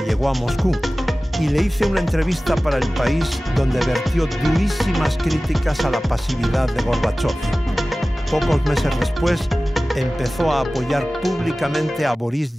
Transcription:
0.09 fm bass F1, kick, djembe tone, shekere
0.23 muted conga, shekere
0.34 high conga, djembe tone, shekere
0.47 fm bass F1, synth pluck F4, high conga, low conga, shekere
0.59 kick, djembe tone, shekere
0.73 synth pluck G#4, shekere
0.83 fm bass F1, synth pluck F4, cross-stick, djembe tone, high conga, low conga, djembe bass, shekere
0.97 synth pluck C4, muted conga, djembe slap, shekere
1.08 synth pluck D#5, kick, cross-stick, djembe tone, shekere
1.22 fm bass C2, shekere
1.33 synth pluck F5, muted conga, high conga, djembe tone, low conga, shekere
1.47 fm bass F1, kick, shekere
1.58 synth pluck G#4, kick, djembe tone, high conga, shekere
1.72 muted conga, shekere
1.82 fm bass D#1, synth pluck C5, cross-stick, djembe tone, low conga, shekere
1.97 synth pluck D#5, cross-stick, shekere
2.08 fm bass F#1, string section A#3 F4 F#4, kick, djembe tone, shekere
2.22 muted conga, djembe slap, shekere
2.31 djembe tone, high conga, shekere
2.46 fm bass F#1, synth pluck F4, high conga, low conga, shekere
2.57 kick, muted conga, djembe tone, shekere
2.71 synth pluck G#4, shekere
2.82 fm bass F#1, cross-stick, mid tom, djembe tone, high conga, djembe bass, shekere
2.96 synth pluck C4, muted conga, djembe slap, shekere
3.07 synth pluck D#5, kick, cross-stick, djembe tone, shekere
3.21 fm bass C#2, synth pluck F4, djembe slap, shekere
3.31 muted conga, djembe tone, shekere
3.45 fm bass F#1, high conga, low conga, shekere
3.56 synth pluck F4, kick, djembe tone, shekere
3.70 mid tom, muted conga, high conga, djembe bass, shekere
3.81 fm bass F#1, synth pluck F4, cross-stick, djembe tone, shekere
3.95 synth pluck C5, cross-stick, shekere
4.06 fm bass F#1, kick, djembe tone, shekere
4.20 muted conga, shekere
4.31 djembe tone, high conga, shekere
4.45 fm bass F#1, synth pluck F4, high conga, low conga, shekere
4.55 kick, djembe tone, shekere
4.70 synth pluck G#4, shekere
4.80 fm bass F#1, cross-stick, mid tom, djembe tone, high conga, low conga, djembe bass, shekere
4.94 synth pluck C4, djembe slap, muted conga, shekere
5.05 synth pluck D#5, kick, cross-stick, djembe tone, shekere
5.19 fm bass C#2, synth pluck F4, shekere
5.30 mid tom, muted conga, high conga, djembe tone, low conga, shekere
5.44 fm bass F#1, kick, shekere
5.54 synth pluck F4, kick, high conga, djembe tone, shekere
5.69 muted conga, shekere
5.79 fm bass F#1, synth pluck F4, cross-stick, djembe tone, low conga, shekere
5.93 synth pluck C5, cross-stick, shekere
6.04 fm bass F1, string section D#3 G#3 F4, kick, djembe tone, shekere
6.18 djembe slap, muted conga, shekere
6.29 high conga, djembe tone, shekere
6.43 fm bass F1, synth pluck F4, high conga, low conga, shekere
6.54 kick, muted conga, djembe tone, shekere
6.68 synth pluck G#4, shekere
6.79 fm bass F1, cross-stick, mid tom, djembe tone, high conga, djembe bass, shekere
6.93 synth pluck C4, djembe slap, muted conga, shekere
7.03 synth pluck D#5, kick, cross-stick, djembe tone, shekere
7.17 fm bass C2, synth pluck F4, djembe slap, shekere
7.28 muted conga, djembe tone, shekere
7.42 fm bass F1, high conga, low conga, shekere
7.53 synth pluck F4, kick, djembe tone, shekere
7.67 mid tom, muted conga, high conga, djembe bass, shekere
7.77 fm bass F1, synth pluck F4, cross-stick, djembe tone, shekere
7.92 synth pluck C5, cross-stick, shekere
8.03 fm bass F1, kick, djembe tone, shekere
8.17 muted conga, djembe slap, shekere
8.27 djembe tone, high conga, shekere
8.41 fm bass F1, synth pluck F4, high conga, low conga, shekere
8.52 kick, muted conga, djembe tone, shekere
8.66 synth pluck G#4, shekere
8.77 fm bass F1, cross-stick, mid tom, high conga, djembe tone, low conga, djembe bass, shekere
8.91 synth pluck C4, djembe slap, muted conga, shekere
9.02 synth pluck D#5, kick, cross-stick, djembe tone, shekere
9.16 fm bass C2, synth pluck F4, shekere
9.26 mid tom, muted conga, high conga, djembe tone, low conga, shekere
9.41 fm bass F1, kick, shekere
9.51 marimba G#4, synth pluck F5, kick, high conga, djembe tone, shekere
9.66 muted conga, shekere
9.76 fm bass C2, synth pluck F4, cross-stick, djembe tone, low conga, shekere
9.90 synth pluck G#4, cross-stick, shekere
10.01 string section A#2 F#3 F4, marimba C5, impact
10.15 muted conga
10.26 open hi-hat, high conga
10.40 synth pluck F4, high conga, low conga
10.51 marimba A#4, muted conga
10.65 synth pluck G#4
10.75 open hi-hat, high conga
10.89 synth pluck C4, muted conga
11.00 marimba A#4, synth pluck D#5
11.15 synth pluck F4
11.25 marimba G#4, open hi-hat, muted conga
11.39 low conga
11.50 synth pluck F4
11.64 muted conga, high conga
11.74 synth pluck F4, marimba A#4, open hi-hat
11.89 synth pluck C5

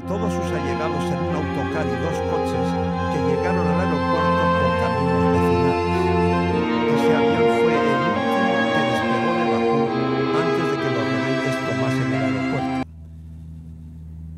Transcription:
0.02 cello F2, violin C4, viola F4
0.46 violin A#3 G#5
0.89 cello F2, violin C4
1.29 violin C#4 G#5, viola G4
1.70 cello F2, violin C4, viola G#4
1.94 viola G4
2.12 viola A#4, violin G#5
2.33 viola G#4
2.52 cello F2, viola A#4
2.93 viola C5, violin G#5
3.14 viola A#4
3.32 cello F2, violin C4 A5, viola A4
3.73 viola C5, violin A5
4.14 cello F2, violin A3
4.54 violin A#3 A5
4.93 cello F2, violin C4, viola A4
5.34 violin F4 A5
5.74 cello F2
5.93 viola F#4
6.13 viola A4, violin A5
6.32 viola C5
6.51 cello A#2, violin D#4, viola A#4
6.94 violin C#4 F5
7.34 cello A#2, violin F4
7.74 violin D#4 F5, viola C5
8.15 cello A#2, violin C#4 G5, viola C#5
8.57 violin D#4 G5
9.01 cello A#2, violin F4, viola C5
9.44 viola A#4, violin G5
9.88 cello C3, violin E4, viola G#4
10.35 violin E5
10.79 cello C3, viola G4, violin E5
11.69 cello C3
12.14 violin F5
12.58 cello C3, violin G5

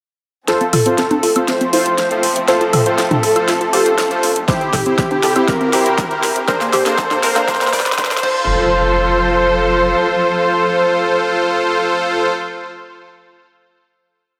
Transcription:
0.48 string section F3 A3 C4, supersaw synth F4 A4 C5, synth pluck A4, analog synth lead A4, snare, closed hi-hat, riser
0.61 synth pluck C4, closed hi-hat
0.73 analog synth bass F1, synth pluck F4, open hi-hat, mid tom, high woodblock
0.86 analog synth bass C2, synth pluck C4, supersaw synth F4 A4 C5, closed hi-hat
0.98 synth pluck C4, analog synth lead A4, snare, closed hi-hat
1.11 synth pluck C4, closed hi-hat, high conga
1.23 analog synth bass F1, synth pluck F4, open hi-hat
1.36 analog synth bass F1, synth pluck C4, supersaw synth F4 A4 C5, closed hi-hat, high woodblock
1.48 synth pluck C4, analog synth lead C5, snare, closed hi-hat
1.61 synth pluck C4, closed hi-hat
1.73 analog synth bass F1, synth pluck E4, supersaw synth F4 A4 C5, open hi-hat
1.86 analog synth bass F1, closed hi-hat
1.98 snare, closed hi-hat
2.11 supersaw synth F4 A4 C5, closed hi-hat
2.23 analog synth bass G1, open hi-hat
2.36 analog synth bass G1, closed hi-hat
2.48 supersaw synth F4 A4 C5, analog synth lead A4, synth pluck C5, snare, closed hi-hat
2.61 synth pluck F4, closed hi-hat
2.73 analog synth bass F1, synth pluck A4, open hi-hat, mid tom, high woodblock
2.86 analog synth bass F1, synth pluck F4, supersaw synth F4 A4 C5, closed hi-hat
2.98 synth pluck F4, snare, closed hi-hat
3.11 synth pluck F4, closed hi-hat, mid tom, high conga
3.23 analog synth bass F1, synth pluck A4, open hi-hat
3.36 analog synth bass F1, synth pluck F4, supersaw synth F4 A4 C5, closed hi-hat, high woodblock
3.48 synth pluck F4, snare, closed hi-hat
3.61 synth pluck F4, closed hi-hat
3.73 analog synth bass F1, supersaw synth F4 A4 C5, synth pluck G4, open hi-hat
3.86 analog synth bass F1, closed hi-hat
3.98 snare, closed hi-hat
4.11 supersaw synth F4 A4 C5, closed hi-hat
4.23 analog synth bass F1, open hi-hat
4.36 analog synth bass F1, closed hi-hat
4.48 string section C3 C4 E4 G4, supersaw synth E4 G4 C5, analog synth lead G4, synth pluck C5, kick, snare, closed hi-hat
4.61 synth pluck C4, closed hi-hat
4.73 analog synth bass C2, synth pluck A4, kick, snare, open hi-hat, mid tom, high woodblock
4.86 synth pluck C4, supersaw synth E4 G4 C5, closed hi-hat
4.98 synth pluck C4, analog synth lead G4, kick, snare, closed hi-hat
5.11 synth pluck C4, closed hi-hat, high conga
5.23 analog synth bass C2, synth pluck A4, snare, open hi-hat
5.36 analog synth bass C2, synth pluck C4, supersaw synth E4 G4 C5, closed hi-hat, high woodblock
5.48 synth pluck C4, analog synth lead A#4, kick, snare, closed hi-hat
5.61 synth pluck C4, closed hi-hat
5.73 analog synth bass C2, supersaw synth E4 G4 C5, synth pluck G4, snare, open hi-hat
5.86 analog synth bass C2, closed hi-hat
5.98 kick, snare, closed hi-hat
6.11 supersaw synth E4 G4 C5, closed hi-hat
6.23 analog synth bass D2, snare, open hi-hat
6.36 analog synth bass D2, closed hi-hat
6.48 string section D3 A#3 C4, supersaw synth D4 A#4 C5, synth pluck A#4, analog synth lead C5, kick, snare, closed hi-hat
6.61 synth pluck A#3, snare, closed hi-hat
6.73 analog synth bass A#1, synth pluck G4, snare, open hi-hat, mid tom, high woodblock
6.86 analog synth bass A#1, synth pluck A#3, supersaw synth D4 A#4 C5, snare, closed hi-hat
6.98 synth pluck A#3, kick, snare, closed hi-hat
7.11 synth pluck A#3, snare, closed hi-hat, mid tom, high conga
7.23 analog synth bass A#1, synth pluck A#4, snare, open hi-hat
7.36 analog synth bass A#1, synth pluck A#3, supersaw synth D4 A#4 C5, snare, closed hi-hat, high woodblock
7.48 synth pluck A#3, kick, snare, closed hi-hat
7.55 snare
7.61 synth pluck A#3, snare, closed hi-hat
7.67 snare
7.73 analog synth bass A#1, synth pluck D5, kick, snare, open hi-hat
7.80 snare
7.86 analog synth bass A#1, snare, closed hi-hat
7.92 snare
7.98 supersaw synth D4 A#4 C5, kick, snare, closed hi-hat
8.05 snare
8.11 snare, closed hi-hat
8.17 snare
8.23 string section F3 F4 A4 C5, supersaw synth F4 A4 C5, analog synth lead C5, synth pluck C5, kick, crash, impact

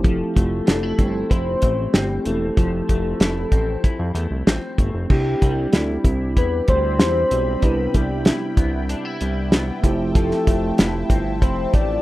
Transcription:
Already playing: analog synth bass F1, tine electric piano A3 C4 E4 G4
0.04 clean electric guitar F3, soft synth lead A4, kick, closed hi-hat
0.35 analog synth bass F1, clean electric guitar A3, kick, closed hi-hat
0.67 analog synth bass F1, clean electric guitar D4, snare, closed hi-hat
0.83 clean electric guitar E4
0.98 analog synth bass G1, clean electric guitar C4, kick, closed hi-hat
1.30 analog synth bass F1, clean electric guitar E4, soft synth lead C5, kick, closed hi-hat
1.62 analog synth bass A1, clean electric guitar A3, kick, closed hi-hat
1.93 analog synth bass G1, clean electric guitar C4, soft synth lead G4, snare, closed hi-hat
2.23 analog synth bass E1, tine electric piano A3 C4 E4, clean electric guitar A3, soft synth lead A4, closed hi-hat
2.28 tine electric piano G4
2.57 analog synth bass F1, clean electric guitar F3, kick, closed hi-hat
2.89 analog synth bass F1, clean electric guitar A3, kick, closed hi-hat
3.20 analog synth bass F1, clean electric guitar E4, snare, closed hi-hat
3.52 analog synth bass A1, clean electric guitar C4, kick, closed hi-hat
3.84 clean electric guitar E4, kick, closed hi-hat
3.99 analog synth bass F2
4.15 analog synth bass E2, clean electric guitar A3, closed hi-hat
4.31 analog synth bass C2
4.47 analog synth bass A1, clean electric guitar C4, snare, closed hi-hat
4.78 analog synth bass G1, clean electric guitar A3, kick, closed hi-hat
4.94 analog synth bass F1
5.08 analog synth bass C2, tine electric piano C4 D4 E4, analog synth pad G4 E5 G5 B5, soft synth lead G4, kick, crash
5.13 tine electric piano G4
5.42 analog synth bass C2, clean electric guitar G3, kick, closed hi-hat
5.73 analog synth bass D2, clean electric guitar E4, snare, closed hi-hat
6.04 analog synth bass C2, kick, closed hi-hat
6.36 analog synth bass E2, clean electric guitar E4, soft synth lead B4, kick, closed hi-hat
6.68 analog synth bass D2, clean electric guitar G3, soft synth lead C5, kick, closed hi-hat
6.99 analog synth bass E2, snare, closed hi-hat
7.31 analog synth bass B1, clean electric guitar G3, closed hi-hat
7.60 analog synth bass C2, clean electric guitar C3, tine electric piano B3 D4 E4, soft synth lead B4, kick, closed hi-hat
7.66 tine electric piano G4
7.94 analog synth bass C2, clean electric guitar G3, soft synth lead G4, kick, closed hi-hat
8.25 clean electric guitar E4, snare, closed hi-hat
8.57 analog synth bass C2, clean electric guitar B3, kick, closed hi-hat
8.89 clean electric guitar D4, closed hi-hat
9.05 clean electric guitar E4
9.21 analog synth bass C2, clean electric guitar G3, closed hi-hat
9.52 clean electric guitar B3, snare, closed hi-hat
9.81 analog synth bass F1, analog synth pad F3 A5, clean electric guitar F3, tine electric piano A3 C4 E4, kick, closed hi-hat
9.86 tine electric piano G4
10.15 clean electric guitar F3, soft synth lead A4, kick, closed hi-hat
10.31 snare
10.47 analog synth bass F1, clean electric guitar A3, kick, closed hi-hat
10.78 analog synth bass F1, clean electric guitar E4, snare, closed hi-hat
11.10 analog synth bass G1, clean electric guitar C4, kick, closed hi-hat
11.42 analog synth bass F1, clean electric guitar E4, soft synth lead C5, kick, closed hi-hat
11.73 analog synth bass A1, clean electric guitar A3, soft synth lead D5, kick, closed hi-hat

